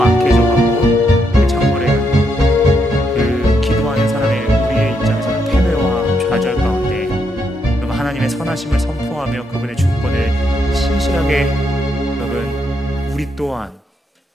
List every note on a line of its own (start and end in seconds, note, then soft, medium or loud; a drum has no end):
0.00 1.34 D4 medium
0.00 0.28 F#4 loud
0.00 1.34 A#4 medium
0.00 1.34 D5 medium
0.04 0.12 A#1 medium
0.04 0.13 A#2 medium
0.04 0.12 A#3 medium
0.04 0.12 D5 medium
0.04 0.13 A#5 medium
0.04 taiko low soft
0.29 0.38 A#1 medium
0.29 0.39 A#2 medium
0.29 0.38 A#3 medium
0.29 0.82 F4 loud
0.29 0.38 D5 medium
0.29 0.38 A#5 medium
0.29 taiko medium
0.56 0.64 A#1 medium
0.56 0.65 A#2 medium
0.56 0.65 A#3 medium
0.56 0.65 D5 medium
0.56 0.64 A#5 medium
0.56 taiko mid medium
0.80 0.91 A#1 medium
0.80 0.91 A#3 medium
0.80 1.18 A#4 loud
0.80 0.91 D5 medium
0.80 0.90 A#5 medium
0.80 taiko low-mid medium
0.84 0.92 A#2 medium
1.08 1.17 A#1 medium
1.08 1.17 A#2 medium
1.08 1.18 A#3 medium
1.08 1.17 D5 medium
1.08 1.16 A#5 medium
1.08 taiko low medium
1.33 1.43 C#2 medium
1.33 1.43 C#3 medium
1.33 1.44 G#3 medium
1.33 7.64 C#4 medium
1.33 1.85 F4 loud
1.33 3.43 G#4 medium
1.33 1.43 C#5 medium
1.33 7.64 C#5 medium
1.33 1.41 F5 medium
1.33 3.43 F5 medium
1.33 taiko medium
1.60 1.69 C#2 medium
1.60 1.69 C#3 medium
1.60 1.70 G#3 medium
1.60 1.69 C#5 medium
1.60 1.68 F5 medium
1.60 taiko low medium
1.87 1.95 C#2 medium
1.87 1.95 C#3 medium
1.87 1.96 G#3 medium
1.87 2.25 G#4 loud
1.87 1.95 C#5 medium
1.87 1.95 F5 medium
2.13 2.21 C#2 medium
2.13 2.21 C#3 medium
2.13 2.22 G#3 medium
2.13 2.21 C#5 medium
2.13 2.21 F5 medium
2.13 taiko low soft
2.26 2.39 G#4 medium
2.38 2.47 C#2 medium
2.38 2.47 C#3 medium
2.38 2.48 G#3 medium
2.38 2.89 A#4 loud
2.38 2.48 C#5 medium
2.38 2.48 F5 medium
2.38 taiko medium
2.65 2.73 C#2 medium
2.65 2.74 C#3 medium
2.65 2.74 G#3 medium
2.65 2.74 C#5 medium
2.65 2.74 F5 medium
2.65 taiko low soft
2.91 2.99 C#2 medium
2.91 3.00 C#3 medium
2.91 3.00 G#3 medium
2.91 3.30 G#4 medium
2.91 2.99 C#5 medium
2.91 3.01 F5 medium
3.17 3.25 C#2 medium
3.17 3.26 C#3 medium
3.17 3.27 G#3 medium
3.17 3.26 C#5 medium
3.17 3.26 F5 medium
3.17 taiko low soft
3.31 3.44 F#4 medium
3.44 3.52 A1 medium
3.44 3.52 A2 medium
3.44 3.52 A3 medium
3.44 5.53 E4 medium
3.44 3.95 A4 medium
3.44 5.53 A4 medium
3.44 3.52 C#5 medium
3.44 3.54 E5 medium
3.44 taiko medium
3.70 3.78 A1 medium
3.70 3.78 A2 medium
3.70 3.79 A3 medium
3.70 3.78 C#5 medium
3.70 3.79 E5 medium
3.95 4.04 A1 medium
3.95 4.04 A2 medium
3.95 4.05 A3 medium
3.95 4.34 C#5 medium
3.95 4.04 C#5 medium
3.95 4.05 E5 medium
4.22 4.30 A1 medium
4.22 4.31 A2 medium
4.22 4.30 A3 medium
4.22 4.31 C#5 medium
4.22 4.31 E5 medium
4.36 4.48 C#5 medium
4.47 4.56 A1 medium
4.47 4.57 A2 medium
4.47 4.57 A3 medium
4.47 4.58 C#5 medium
4.47 5.00 E5 medium
4.47 4.58 E5 medium
4.47 taiko medium
4.75 4.83 A1 medium
4.75 4.84 A2 medium
4.75 4.83 A3 medium
4.75 4.83 C#5 soft
4.75 4.84 E5 soft
5.00 5.09 A1 medium
5.00 5.10 A2 medium
5.00 5.09 A3 medium
5.00 5.08 C#5 soft
5.00 5.40 D#5 medium
5.00 5.11 E5 soft
5.27 5.36 A1 medium
5.27 5.37 A2 medium
5.27 5.35 A3 soft
5.27 5.35 C#5 soft
5.27 5.37 E5 soft
5.40 5.52 C#5 medium
5.52 5.61 F#1 medium
5.52 5.62 F#2 medium
5.52 5.61 C#4 medium
5.52 7.64 F#4 medium
5.52 6.55 A#4 medium
5.52 5.60 C#5 medium
5.52 7.63 F#5 medium
5.52 5.63 F#5 soft
5.52 taiko medium
5.79 5.87 F#1 medium
5.79 5.89 F#2 medium
5.79 5.87 C#4 soft
5.79 5.87 C#5 soft
5.79 5.88 F#5 soft
6.05 6.13 F#1 medium
6.05 6.15 F#2 soft
6.05 6.13 C#4 soft
6.05 6.13 C#5 soft
6.05 6.15 F#5 soft
6.31 6.39 F#1 soft
6.31 6.40 F#2 medium
6.31 6.39 C#4 soft
6.31 6.40 C#5 soft
6.31 6.41 F#5 soft
6.57 6.65 F#1 soft
6.57 6.66 F#2 soft
6.57 6.65 C#4 soft
6.57 7.10 F#4 medium
6.57 6.66 C#5 soft
6.57 6.67 F#5 soft
6.57 taiko medium
6.83 6.91 F#1 soft
6.83 6.94 F#2 soft
6.83 6.91 C#4 soft
6.83 6.92 C#5 soft
6.83 6.94 F#5 soft
7.10 7.18 F#1 soft
7.10 7.20 F#2 soft
7.10 7.18 C#4 soft
7.10 7.28 D#4 medium
7.10 7.19 C#5 soft
7.10 7.20 F#5 soft
7.29 7.47 F4 soft
7.37 7.45 F#1 soft
7.37 7.48 F#2 soft
7.37 7.46 C#4 soft
7.37 7.45 C#5 soft
7.37 7.46 F#5 soft
7.49 7.65 D#4 soft
7.63 7.72 A#1 soft
7.63 7.74 A#2 soft
7.63 7.73 A#3 soft
7.63 9.78 D4 medium
7.63 9.76 F4 soft
7.63 9.78 A#4 medium
7.63 9.78 D5 medium
7.63 7.72 D5 soft
7.63 7.73 F5 soft
7.63 taiko medium
7.68 9.27 D4 soft
7.90 7.98 A#1 soft
7.90 8.00 A#2 soft
7.90 8.00 A#3 soft
7.90 8.00 D5 soft
7.90 8.00 F5 soft
8.18 8.26 A#1 soft
8.18 8.27 A#2 soft
8.18 8.26 A#3 soft
8.18 8.27 D5 soft
8.18 8.28 F5 soft
8.44 8.52 A#1 soft
8.44 8.55 A#2 soft
8.44 8.53 A#3 soft
8.44 8.54 D5 soft
8.44 8.54 F5 soft
8.71 8.79 A#1 soft
8.71 8.81 A#2 soft
8.71 8.80 A#3 soft
8.71 8.80 D5 soft
8.71 8.80 F5 soft
8.71 taiko medium
8.98 9.06 A#1 soft
8.98 9.07 A#2 soft
8.98 9.06 A#3 soft
8.98 9.07 D5 soft
8.98 9.06 F5 soft
9.25 9.33 A#1 soft
9.25 9.34 A#2 soft
9.25 9.34 A#3 soft
9.25 9.34 D5 soft
9.25 9.33 F5 soft
9.52 9.60 A#1 soft
9.52 9.61 A#2 soft
9.52 9.60 A#3 soft
9.52 9.61 D5 soft
9.52 9.60 F5 soft
9.77 13.03 C#2 medium
9.77 13.02 C#3 soft
9.77 13.03 C#3 medium
9.77 13.01 C#4 medium
9.77 13.04 C#4 medium
9.77 13.01 F4 medium
9.77 13.02 G#4 soft
9.77 13.02 G#4 medium
9.77 13.03 C#5 soft
9.77 13.01 F5 medium
9.77 13.03 F5 soft
9.77 taiko low medium
9.77 sub drop medium